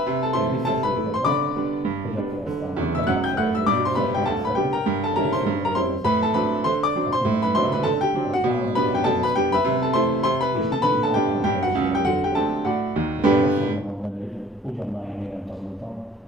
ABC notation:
X:1
M:2/4
L:1/16
Q:"Swing 16ths" 1/4=100
K:G
V:1 name="Upright piano"
[Beb] [Aa] [cc']2 [Aa] [Bb]2 [cc'] | [dbd']8- | [dbd']3 [ee'] [ff'] [gg'] [ff'] [ee'] | [dd'] [cc'] [Bb] [Gg] [Aa] [Bb] [Gg] [_Bg_b]- |
[_Bg_b] [Aa] [Bb] [cc']2 [Bb] [cc']2 | [Bb] [Aa] [Bb]2 [cc'] [dd']2 [cc']- | [cc'] [Bb] [cc'] [Bb] [Aa] [Gg]2 [Ff] | z2 [Bb] [Gg] [Aa] [Bb] [Gg] [Beb]- |
[Beb] [Aa] [cc']2 [cc'] [Bb]2 [Aa] | [Bb] [Aa] [Gg]2 [Gg] [Ff]2 [Gg] | [Ff] [Gg] [Aa]2 [Fdf]4 | [G,,D,B,DGBg]2 z6 |]
V:2 name="Upright piano" clef=bass
C,2 [E,A,E]2 C,2 [E,A,E]2 | D,2 [G,B,D]2 G,,2 [G,B,D]2 | D,2 [E,,E,]2 [F,,F,]2 [A,,A,]2 | G,,2 [G,B,D]2 D,,2 [G,B,D]2 |
G,,2 [G,_DE]2 G,,2 [G,DE]2 | A,,2 [F,CD]2 D,2 [F,CD]2 | A,,2 [F,CD]2 D,2 [F,CD]2 | B,,2 [G,B,D]2 B,,2 [G,B,D]2 |
C,2 [E,A,E]2 C,2 [E,A,E]2 | D,2 [G,B,D]2 G,,2 [^C,,^C,]2 | D,2 [A,CD]2 A,,2 [_E,,_E,]2 | z8 |]